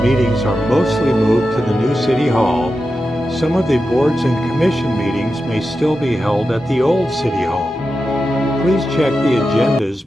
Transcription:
Already playing: G#1 G#2 G#3 B3 E4 B4 D#5 B5
0.32 A2
0.36 C#4
0.40 E4
0.45 A2 A4
0.50 A1 C#4 A4 C#5 A5
1.04 C#4
1.42 B2
1.47 B3
1.51 D#4
1.55 B2 G#4 A4 D#5
1.60 B1 B3 F#5
2.17 F#4
2.60 E3
2.65 B3
2.70 E4
2.74 E2 B3 E4 G#4 E5 G#5
2.79 E1
6.59 G#4 G#5
7.77 C#2 C#3 G#3 C#4 E4 G#4 E5
8.06 C#4
8.32 C#4 E4
8.59 E4 G#4
8.86 E4 G#4 E5 E6
9.14 C#4 C#5
9.38 D#5 E5 D#6
9.42 G#3
9.69 C#4

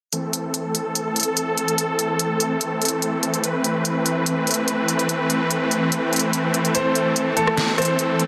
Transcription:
0.13 E3 A3 C4 A4, closed hi-hat
0.33 closed hi-hat
0.54 closed hi-hat
0.75 closed hi-hat
0.95 closed hi-hat
1.16 closed hi-hat
1.20 closed hi-hat
1.23 closed hi-hat
1.37 closed hi-hat
1.58 closed hi-hat
1.68 closed hi-hat
1.78 closed hi-hat
1.99 closed hi-hat
2.19 closed hi-hat
2.40 closed hi-hat
2.61 closed hi-hat
2.82 closed hi-hat
2.85 closed hi-hat
2.88 closed hi-hat
3.02 closed hi-hat
3.23 closed hi-hat
3.34 closed hi-hat
3.44 B4, closed hi-hat
3.64 closed hi-hat
3.85 closed hi-hat
4.06 closed hi-hat
4.26 closed hi-hat
4.47 closed hi-hat
4.51 closed hi-hat
4.54 closed hi-hat
4.68 closed hi-hat
4.88 closed hi-hat
4.99 closed hi-hat
5.09 closed hi-hat
5.30 closed hi-hat
5.51 closed hi-hat
5.71 closed hi-hat
5.92 closed hi-hat
6.13 closed hi-hat
6.16 closed hi-hat
6.19 closed hi-hat
6.33 closed hi-hat
6.54 closed hi-hat
6.65 closed hi-hat
6.75 A4 C5, closed hi-hat
6.95 closed hi-hat
7.16 closed hi-hat
7.37 A4, closed hi-hat
7.47 cross-stick
7.57 snare, closed hi-hat
7.78 C5, cross-stick, closed hi-hat
7.82 closed hi-hat
7.85 closed hi-hat
7.99 closed hi-hat
8.20 closed hi-hat

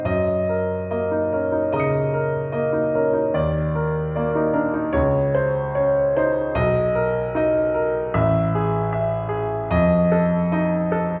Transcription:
0.04 F#2 D#5
0.49 A#4
0.91 A#3 D#5
1.11 D#4
1.32 C#4 A#4
1.52 D#4
1.72 C#3 D#5 A#5 D#6
1.80 C#7
2.14 A#4
2.52 A#3 D#5
2.73 D#4
2.95 C#4 A#4
3.13 D#4
3.34 D#2 D5
3.75 A#4
4.15 A#3 D5
4.35 D#4
4.53 D4 A#4
4.74 D#4
4.93 C#2 C#5
5.35 C5
5.75 C#4 C#5
6.17 D#4 C5
6.55 B1 D#5
6.95 A#4
7.35 D#4 D#5
7.74 A#4
8.14 A1 E5
8.55 G#4
8.93 E5
9.29 G#4
9.71 F2 D#5
10.12 A4
10.52 D#4 D#5
10.92 A4

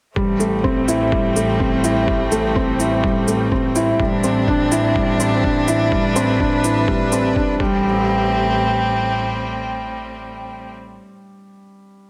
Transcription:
0.16 A1 G3 A3 C4, kick
0.40 A3, shaker
0.64 C4, kick
0.88 E4, shaker
1.12 G3, kick
1.36 A3, shaker
1.60 C4, kick
1.84 E4, shaker
2.08 G3, kick
2.32 A3, shaker
2.56 C4, kick
2.79 E4, shaker
3.03 G3, kick
3.27 A3, shaker
3.52 C4, kick
3.76 E4, shaker
3.99 A1 E3 G3 C4 D4, kick
4.24 C4, shaker
4.48 D4, kick
4.72 E4, shaker
4.96 G3, kick
5.20 C4, shaker
5.44 D4, kick
5.68 E4, shaker
5.92 G3 B4, kick
6.16 C4, shaker
6.40 D4, kick
6.64 E4, shaker
6.88 G3, kick
7.12 C4, shaker
7.36 D4, kick
7.60 A1 A2 G3 C4, kick

